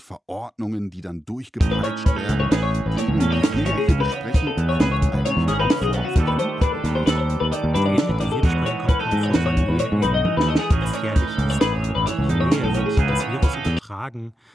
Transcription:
1.60 A1 A2 D#4, kick, closed hi-hat
1.71 B4
1.83 C#4 C#5, closed hi-hat
2.05 C#4 B4, kick, closed hi-hat
2.16 D#4 A4
2.28 C#2 E3, closed hi-hat
2.40 C#5
2.51 A1 G#4 B4, snare, closed hi-hat
2.63 C#5
2.74 closed hi-hat
2.86 A1 B4
2.96 A2 C#5, closed hi-hat
3.08 C#2
3.19 E2 C#4 A4, closed hi-hat
3.30 D#4 C#5
3.41 A2 C#4, snare, closed hi-hat
3.52 G#1 D#4 A4
3.64 C#4 C#5, closed hi-hat
3.77 G#4
3.87 C#2 C#3 C#4, kick, closed hi-hat
4.00 D#4 B4
4.11 B3 C#5, closed hi-hat
4.34 D#4 B4, kick, snare, closed hi-hat
4.47 A4
4.57 E2 E3, closed hi-hat
4.69 C#5
4.80 C#2 G#4 B4, snare, closed hi-hat
4.92 C#5
5.02 kick, closed hi-hat
5.14 C#2 B4
5.25 G#2 C#5, closed hi-hat
5.37 E2
5.48 G#1 C#4 G#4, snare, closed hi-hat
5.59 D#4 B4
5.70 C#3 C#4, snare, closed hi-hat
5.81 B1 D#4 G#4
5.93 B3 B4, closed hi-hat
6.05 F#4
6.16 D#2 D#3 G3 A3 D4, kick, closed hi-hat
6.20 A4
6.27 B4
6.39 A3 C5, closed hi-hat
6.61 D4 B4, kick, closed hi-hat
6.72 A4
6.84 D#2 G3, snare, closed hi-hat
6.95 C5
7.06 D#2 A4 B4, snare, closed hi-hat
7.18 C5
7.30 closed hi-hat
7.40 D#2 B4
7.52 D#3 D5, closed hi-hat
7.64 D#2
7.74 G2 D4 B4, closed hi-hat
7.86 D5
7.97 D3, snare, closed hi-hat
8.09 A1 B4
8.20 D#3 D5, snare, closed hi-hat
8.32 A4
8.42 E2 E3 G#3 B3 D#4 F#4, kick, closed hi-hat
8.55 B4
8.65 B3 C#5, closed hi-hat
8.88 C#4 B4, kick, closed hi-hat
8.99 D#4 A4
9.11 G#2 G#3, closed hi-hat
9.23 C#5
9.33 E2 F#4 B4, snare, closed hi-hat
9.46 C#5
9.57 kick, closed hi-hat
9.68 E2 B4
9.79 B2 C#5, closed hi-hat
9.92 G#2
10.02 B1 D#4 B4, closed hi-hat
10.14 D#5
10.25 E3 D#4, high tom
10.37 D#2 B4, snare
10.47 A3 D#5
10.55 G#4, snare
10.60 B3
10.70 A1 A2 E3 C#4 D#4 G#4, kick, closed hi-hat
10.82 B4
10.93 C#4 C#5, closed hi-hat
11.15 D#4 B4, kick, closed hi-hat
11.27 A4
11.37 C#2 E3, closed hi-hat
11.50 C#5
11.61 A1 G#4 B4, snare, closed hi-hat
11.73 C#5
11.84 closed hi-hat
11.95 A1 B4
12.06 E3 C#5, snare, closed hi-hat
12.18 C#2
12.29 E2 D#4 A4, closed hi-hat
12.40 C#5
12.51 A2 C#4, snare, closed hi-hat
12.63 B1 D#4 A4
12.74 C#4 C#5, closed hi-hat
12.86 G#4
12.97 C#2 C#3 E3 B3 D#4 G#4, kick, closed hi-hat
13.09 B4
13.20 B3 C#5, closed hi-hat
13.42 C#4 B4, kick, closed hi-hat
13.53 D#4 A4
13.65 E2 E3, snare, closed hi-hat

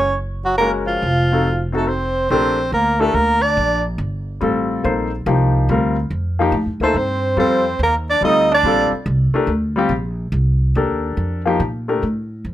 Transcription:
Already playing: F#1 C#4 C#5
0.44 F#3 F#4
0.58 G#3 A#3 C#4 F#4 A#4
0.86 F3 F4
1.02 F1
1.32 C4 D#4 F#4 A4
1.72 A3 C4 D#4 F#4 A4
1.76 A4
1.88 C4 C5
2.30 A#1 A3 C4 D4 G4 A#4 C5
2.72 D2 A#3 A#4
2.99 A3 D4 G4 A4 A#4
3.14 D2 A#3 A#4
3.42 D4 D5
3.57 A#1
3.98 G1
4.41 A1 G3 C4 F4 A4
4.84 A#1 A#3 D#4 A4 C5
5.26 C2 F3 A#3 D#4 G4
5.69 D2 G3 C4 F4 A#4
6.10 F2
6.39 F3 A#3 D#4 G4
6.52 A2
6.66 F2
6.80 D2 A3 A#3 D#4 A4 C5
6.94 G2 C5
6.98 C4
7.37 F2 G3 C4 F4 A4 C5
7.41 C4
7.79 D#2 A#3
7.83 A#4
8.10 D4 D5
8.21 D2 G3 C4 D#4 F4 A4 D#5
8.52 D4 D5
8.63 A#1 G3 C4 F4 A4
8.92 muted upright bass stroke
9.06 C2
9.34 A3 D4 G4 A#4, muted upright bass stroke
9.47 D2
9.76 G3 C4 F4 G4
9.89 A#1
10.32 C2
10.75 D#2 D4 G4 A4 A#4
11.17 F2
11.46 F3 A#3 D#4 G4
11.60 A#2
11.88 A3 D4 G4 A#4
12.03 A2
12.45 F2

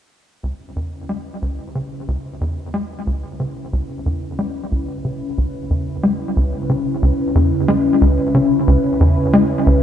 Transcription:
0.43 C#2 C#3
0.50 C#4
0.76 E2
0.83 E4 B4
1.09 G#3
1.42 C#2
1.75 C#3
2.08 C#2
2.41 E2
2.74 G#3
3.07 C#2
3.40 C#3
3.73 C#2
4.06 E2
4.39 G#3
4.72 C#2
5.04 C#3
5.38 C#2
5.70 E2
6.03 G#3
6.36 C#2
6.69 C#3
7.02 C#2
7.35 E2
7.68 G#3
8.01 C#2
8.34 C#3
8.67 C#2
9.00 E2
9.33 G#3
9.66 C#2

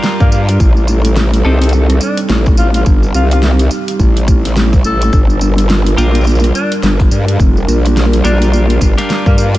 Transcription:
Already playing: G3 D4 F4 G4 A#4
0.03 snare, tambourine
0.20 G2 A#3, kick, tambourine
0.31 A#3, tambourine
0.49 closed hi-hat, tambourine
0.60 A1 C4 D#4 A4, kick, tambourine
0.77 tambourine
0.88 tambourine
1.05 closed hi-hat, tambourine
1.16 snare, tambourine
1.34 closed hi-hat, tambourine
1.45 C2 C4 D#4 G4 A4
1.62 closed hi-hat, tambourine
1.64 closed hi-hat
1.69 closed hi-hat, tambourine
1.90 cross-stick, closed hi-hat, tambourine
1.92 cross-stick
1.95 cross-stick
1.98 cross-stick
2.01 D4, cross-stick, tambourine
2.05 cross-stick
2.09 cross-stick
2.14 cross-stick
2.17 cross-stick, closed hi-hat, tambourine
2.29 A1, snare, tambourine
2.46 kick, tambourine
2.57 A1 F4, tambourine
2.74 F4, closed hi-hat, tambourine
2.86 G1 G4, kick, tambourine
3.03 tambourine
3.14 C2 F4, cross-stick, tambourine
3.31 F4, closed hi-hat, tambourine
3.43 snare
3.59 closed hi-hat, tambourine
3.71 tambourine
3.88 closed hi-hat, tambourine
3.99 A1, kick, tambourine
4.17 closed hi-hat, tambourine
4.28 kick, tambourine
4.45 snare, closed hi-hat, tambourine
4.56 snare, tambourine
4.73 kick, tambourine
4.84 A1 A4, tambourine
5.02 closed hi-hat, tambourine
5.13 G1 G3 D4 F4 A#4, kick, tambourine
5.30 tambourine
5.41 tambourine
5.58 closed hi-hat, tambourine
5.70 snare, tambourine
5.87 closed hi-hat, tambourine
5.97 A#1 D4 F4 G4 A#4, tambourine
6.15 closed hi-hat, tambourine
6.18 tambourine
6.21 tambourine
6.24 tambourine
6.27 tambourine
6.31 tambourine
6.35 tambourine
6.40 tambourine
6.44 cross-stick, closed hi-hat, tambourine
6.55 D4, cross-stick, tambourine
6.72 cross-stick, closed hi-hat, tambourine
6.83 G1, snare, tambourine
7.00 kick, tambourine
7.11 G2, tambourine
7.28 closed hi-hat
7.40 F1 G4, kick, tambourine
7.57 tambourine
7.68 A#1, cross-stick, tambourine
7.86 closed hi-hat, tambourine
7.97 snare, tambourine
8.13 closed hi-hat, tambourine
8.24 A#1 D4 F4 G4 A#4, tambourine
8.42 closed hi-hat, tambourine
8.53 tambourine
8.70 closed hi-hat, tambourine
8.81 G1, kick, tambourine
8.98 D4 F4 G4 A#4, snare, closed hi-hat, tambourine
9.10 snare, tambourine
9.26 G2 A#3, kick, tambourine
9.38 A#3, tambourine
9.55 closed hi-hat, tambourine

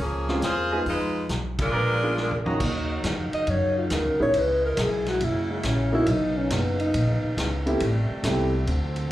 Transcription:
0.00 C#2 F3 A#3 C#4 G#4
0.28 G#3 C4 C#4 F4, snare
0.42 E2 A#3 F4 G#4 C5, snare, closed hi-hat
0.71 G#3 B3 D#4 F4 B4 D#5 G#5
0.86 F2 G#3 D#4 F4 B4, open hi-hat
1.29 B1, snare, closed hi-hat
1.59 G#3 D4 F4 A#4, kick, ride
1.72 A#1 G#4 B4 D5 A#5
2.03 G#3 B3 D4 F4
2.17 snare
2.31 floor tom
2.46 D#2 F#3 A#3 C#4 F4 F#4 C#5 D#5 A#5, floor tom
2.60 D#2 C#3 F#3 A#3 D#4, kick, crash
3.03 F2, snare, hi-hat pedal, ride
3.33 D#5, muted upright bass stroke, ride
3.47 F#2 C#5, ride
3.78 F4
3.90 D#2 A#4, snare, hi-hat pedal, ride
4.05 C#2
4.20 A#1 G#3 B3 C#4 D#4 E4 C#5
4.33 C#2 G#3 B3 E4, ride
4.38 B4
4.66 A#4
4.77 B1, snare, hi-hat pedal, ride
4.82 G#4
5.06 F#4, snare, ride
5.21 F#1 F#3 A#3 E4, ride
5.51 G#3
5.63 A#1 C#4, snare, hi-hat pedal, ride
5.92 A#3 B3 C#4 D#4 E4 F#4
6.06 B1 B3 D#4, ride
6.37 C#4
6.50 F#1 B3, snare, hi-hat pedal, ride
6.80 D#4, ride
6.94 A#1, ride
7.23 muted upright bass stroke
7.37 C#2, snare, hi-hat pedal, ride
7.66 A3 B3 C4 E4 G4, ride
7.80 A1 C3 G3 A3, ride
8.10 muted upright bass stroke
8.24 C2 A3 B3 C4 E4 G4, snare, hi-hat pedal, ride
8.67 D2 D3 F#3 C4, ride
8.96 ride

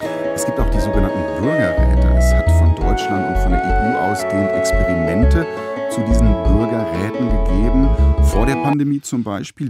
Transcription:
Already playing: E3 B3 D#4 G#4
0.05 E3 C#5
0.24 C#4
0.39 D#4
0.59 E1 C#4
0.74 D#4 C#5
0.93 E1 G#4
1.09 D#4
1.28 G#4
1.43 E3 D#5
1.62 C#4
1.77 B1 D#4
1.96 C#4
2.12 E5
2.31 G#4
2.46 E2 D#4
2.66 G#4
2.81 F#1 F#2 F#5
3.00 A3
3.15 C#4
3.35 F#1 A3
3.50 C#4 F#5
3.69 F#1 A4
3.84 C#4
4.04 A4
4.19 F#2 E5
4.38 A3
4.53 C#4
4.72 F#1 A3
4.88 C#4
5.07 A4
5.22 C#2 C#4 C#5
5.41 A4
5.57 A3
5.76 C#4
5.91 E4
6.10 A1 C#4
6.26 E4
6.45 A1 G#4
6.60 E4
6.79 G#4
6.94 A3
7.14 C#4
7.29 E1 E4
7.48 C#4
7.64 E4
7.83 A1 G#4
7.98 C#2 E4
8.17 C#2 G#4
8.33 E1 E3 G#5
8.52 B3
8.67 D#4

